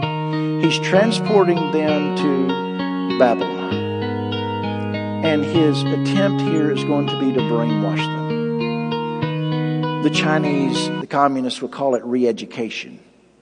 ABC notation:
X:1
M:6/8
L:1/8
Q:3/8=65
K:D#m
V:1 name="Clean electric guitar"
[D,A] D A F, E A | [F,A] C A C F A | [G,,A] B, A G, D A | [C,G] C G G, E G |
[D,A] D A A, E A | [D,B] B, B F, D B |]